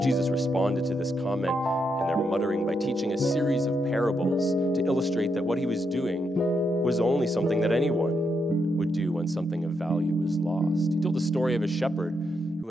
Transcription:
0.02 C3 C4
0.07 E4 B4
0.12 D5
1.48 G5 C6
1.66 E5 A5
2.01 D5 G5
2.15 G#3 D#4 F#4 A#4
2.20 B4
3.19 C#3 C#4 F4 B4
3.25 C#5
3.31 D#5
4.22 F#3 C#4
4.27 G#4 A#4
4.32 D5
4.38 D#5
6.36 F3 F4 G#4 B4
6.40 D#5
7.42 E3 E4 G#4
7.46 A#4 D5
8.49 E3 G#3 D4
9.90 E3 G#3 D4
10.61 E3 G#3 D4

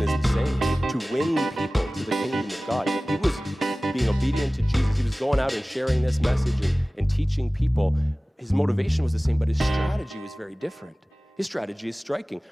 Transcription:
Already playing: D2
0.07 C3 D#4 G4 C5, closed hi-hat
0.24 C2, kick, cross-stick, closed hi-hat
0.45 C3, closed hi-hat
0.61 F1 G3 C4 D#4 G4 C5, closed hi-hat, tambourine
0.83 C3 D#4 G4 C5
1.00 closed hi-hat
1.20 G2 D3, closed hi-hat, high woodblock
1.36 G3 B3 D4 G4 B4, closed hi-hat, tambourine
1.56 G2 D3 D4 G4 B4, closed hi-hat
1.75 kick, cross-stick, closed hi-hat
1.96 G2 D3, closed hi-hat
2.11 G3 B3 D4 G4 B4, open hi-hat, tambourine
2.33 G2 D3 D4 G4 B4
2.49 closed hi-hat
2.70 G2 D3, closed hi-hat
2.86 G3 B3 D4 G4 B4, closed hi-hat, tambourine
3.08 G2 D3 D4 G4 B4, closed hi-hat
3.23 kick, cross-stick, closed hi-hat
3.45 G2 D3, closed hi-hat
3.61 G3 B3 D4 G4 B4, closed hi-hat, tambourine
3.82 G2 D3 D4 G4 B4, closed hi-hat
3.98 C2, closed hi-hat
4.20 closed hi-hat
4.36 closed hi-hat
4.60 G#1
4.74 G1, kick, cross-stick, closed hi-hat
4.95 closed hi-hat
5.12 closed hi-hat
5.32 kick, closed hi-hat
5.49 closed hi-hat
5.70 closed hi-hat
5.87 D2, closed hi-hat
6.08 closed hi-hat
6.24 C2, kick, cross-stick, closed hi-hat
6.46 closed hi-hat
6.62 F1, closed hi-hat
7.00 G1
7.59 B1
7.75 D2
8.50 G2
8.87 D#2
9.25 D2
9.60 C2 D#4 G4 C5, kick, crash, tambourine

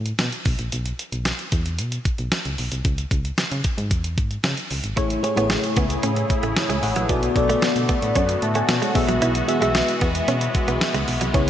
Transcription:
Already playing: A2
0.06 closed hi-hat
0.19 B2, snare, closed hi-hat
0.32 closed hi-hat
0.45 B1, kick, open hi-hat
0.59 A#1, closed hi-hat
0.72 B1, closed hi-hat
0.86 closed hi-hat
0.99 closed hi-hat
1.12 B1, closed hi-hat
1.25 snare, closed hi-hat
1.39 closed hi-hat
1.52 E2, kick, closed hi-hat
1.66 closed hi-hat
1.79 B2, closed hi-hat
1.92 closed hi-hat
2.05 kick, closed hi-hat
2.18 B1, closed hi-hat
2.32 snare, closed hi-hat
2.45 C#2, closed hi-hat
2.58 B1, open hi-hat
2.72 C2, closed hi-hat
2.85 C#2, kick, closed hi-hat
2.98 closed hi-hat
3.11 C#2, kick, closed hi-hat
3.25 closed hi-hat
3.38 C#3, snare, closed hi-hat
3.51 C#3, closed hi-hat
3.64 kick, closed hi-hat
3.78 G#2, closed hi-hat
3.91 E2, kick, closed hi-hat
4.04 closed hi-hat
4.18 G#2, kick, closed hi-hat
4.31 closed hi-hat
4.44 C#3, snare, closed hi-hat
4.57 closed hi-hat
4.71 C#2, open hi-hat
4.84 G#1, closed hi-hat
4.96 A1 A2 C#3 A3 E4 G#4 C#5, kick, closed hi-hat
5.10 closed hi-hat
5.23 A3 E4 G#4 C#5, muted clean electric guitar stroke, closed hi-hat
5.36 A1 A3 B3 E4 G#4 C#5, closed hi-hat
5.50 snare, closed hi-hat
5.64 closed hi-hat
5.76 C#2 B3, kick, closed hi-hat
5.90 closed hi-hat
6.03 A2 C#4, closed hi-hat
6.16 muted clean electric guitar stroke, closed hi-hat
6.30 kick, closed hi-hat
6.43 A1 A3, closed hi-hat
6.57 snare, closed hi-hat
6.69 C#2 G#3 C#5 G#5, closed hi-hat
6.83 A1 C#5 F#5, muted clean electric guitar stroke, open hi-hat
6.96 A#1 F#3 B4 E5, closed hi-hat
7.09 B1 B2 D3 B3 F#4 A4 D5, kick, closed hi-hat
7.23 closed hi-hat
7.36 B1 B3 F#4 A4 D5, muted clean electric guitar stroke, kick, closed hi-hat
7.49 A3 B3 F#4 A4 D5, closed hi-hat
7.62 B2, snare, closed hi-hat
7.76 B2, closed hi-hat
7.89 B3, kick, closed hi-hat
8.02 A2, closed hi-hat
8.15 F#2 C#4, kick, closed hi-hat
8.29 muted clean electric guitar stroke, closed hi-hat
8.42 A2 E5 A5, closed hi-hat
8.55 A3 D5 G#5, closed hi-hat
8.69 B2, snare, closed hi-hat
8.82 G#3 C#5 F#5, closed hi-hat
8.94 B1 B2 E3 G#3 B3 F#4 G#4 E5, muted clean electric guitar stroke, kick, open hi-hat
9.08 A#1 F#3, closed hi-hat
9.22 B1 E4, closed hi-hat
9.35 closed hi-hat
9.47 B3 F#4 G#4 E5, muted clean electric guitar stroke, closed hi-hat
9.60 B1 G#3 B3 F#4 G#4 E5, closed hi-hat
9.75 snare, closed hi-hat
9.88 closed hi-hat
10.01 E2 B3, kick, closed hi-hat
10.15 closed hi-hat
10.28 B2 C#4, closed hi-hat
10.41 muted clean electric guitar stroke, closed hi-hat
10.55 kick, closed hi-hat
10.68 B1 B3, closed hi-hat
10.81 snare, closed hi-hat
10.94 C#2 G#3, closed hi-hat
11.08 B1, muted clean electric guitar stroke, open hi-hat
11.21 C2 F#3, closed hi-hat
11.33 C#2 C#3 B3 C#4 E4 G#4 C#5, kick, closed hi-hat

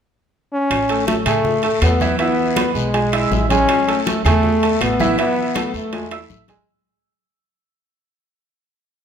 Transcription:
0.53 C#4
0.70 A1, high bongo, high conga, high timbale, long guiro, claves
0.89 A3 A4 A5, high bongo, high conga, high timbale
1.07 A3, high bongo, high conga, high timbale, short guiro
1.26 A2 A3 G#4 G#5, high bongo, high conga, low conga, high timbale, short guiro, claves
1.45 high bongo, high conga, low conga, long guiro
1.63 A3 A4 A5, high conga, high timbale
1.81 E2 B3, high bongo, low bongo, high conga, high timbale, low timbale, short guiro, claves
2.00 E3 E4 E5, high bongo, high conga, short guiro
2.19 E3 B3 E4 E5, high bongo, high conga, high timbale, long guiro
2.38 high bongo, high conga
2.56 B3 B4 B5, high bongo, high conga, high timbale, short guiro, claves
2.75 B1 G#3, high conga, short guiro
2.94 G#3 G#4 G#5, high bongo, high conga, high timbale, long guiro
3.12 E4 E5 E6, high bongo, high conga, high timbale, claves
3.31 A1, high bongo, low bongo, high conga, short guiro
3.49 G#3 C#4 G#4 G#5, high bongo, high conga, high timbale, short guiro
3.68 high bongo, high conga, high timbale, long guiro, claves
3.87 A3 A4 A5, high bongo, high conga, high timbale
4.06 A3, high bongo, high conga, high timbale, short guiro
4.25 E2 A3 G#4 G#5, high bongo, high conga, low conga, high timbale, short guiro, claves
4.43 high bongo, high conga, long guiro
4.63 A3 A4 A5, high conga, high timbale
4.81 A1 B3, high bongo, low bongo, high conga, high timbale, short guiro, claves
5.00 E3 E4 E5, high bongo, high conga, short guiro
5.18 E3 B3 E4 E5, high bongo, high conga, high timbale, long guiro
5.37 high bongo, high conga
5.55 A3 A4 A5, high bongo, high conga, high timbale, short guiro, claves
5.74 E2 A3, high conga, short guiro
5.93 G#3 G#4 G#5, high bongo, high conga, high timbale, long guiro
6.11 E4 E5 E6, high bongo, high conga, high timbale, claves
6.30 A1, high conga, short guiro
6.48 G#3 G#4 G#5, low bongo, high conga, high timbale, short guiro

